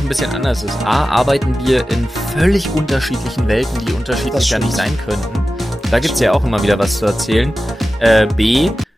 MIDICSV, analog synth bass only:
0, 0, Header, 1, 2, 480
1, 0, Start_track
1, 0, Key_signature, -5, "minor"
1, 0, Tempo, 491803
1, 1382, Time_signature, 4, 2, 24, 8
1, 8624, End_track
2, 0, Start_track
2, 0, Title_t, "Analog synth bass"
2, 0, Program_c, 0, 38
2, 182, Note_on_c, 0, 34, 102
2, 328, Note_off_c, 0, 34, 0
2, 662, Note_on_c, 0, 34, 103
2, 808, Note_off_c, 0, 34, 0
2, 1142, Note_on_c, 0, 34, 96
2, 1288, Note_off_c, 0, 34, 0
2, 1622, Note_on_c, 0, 34, 101
2, 1768, Note_off_c, 0, 34, 0
2, 2102, Note_on_c, 0, 34, 100
2, 2248, Note_off_c, 0, 34, 0
2, 2583, Note_on_c, 0, 32, 80
2, 2729, Note_off_c, 0, 32, 0
2, 3062, Note_on_c, 0, 34, 87
2, 3208, Note_off_c, 0, 34, 0
2, 3543, Note_on_c, 0, 34, 103
2, 3688, Note_off_c, 0, 34, 0
2, 4022, Note_on_c, 0, 34, 101
2, 4168, Note_off_c, 0, 34, 0
2, 4503, Note_on_c, 0, 34, 102
2, 4648, Note_off_c, 0, 34, 0
2, 4982, Note_on_c, 0, 34, 99
2, 5128, Note_off_c, 0, 34, 0
2, 5462, Note_on_c, 0, 34, 101
2, 5608, Note_off_c, 0, 34, 0
2, 5942, Note_on_c, 0, 34, 104
2, 6088, Note_off_c, 0, 34, 0
2, 6422, Note_on_c, 0, 34, 105
2, 6568, Note_off_c, 0, 34, 0
2, 6902, Note_on_c, 0, 34, 93
2, 7048, Note_off_c, 0, 34, 0
2, 7382, Note_on_c, 0, 34, 100
2, 7528, Note_off_c, 0, 34, 0
2, 7862, Note_on_c, 0, 34, 99
2, 8008, Note_off_c, 0, 34, 0
2, 8342, Note_on_c, 0, 34, 102
2, 8488, Note_off_c, 0, 34, 0
2, 8624, End_track
0, 0, End_of_file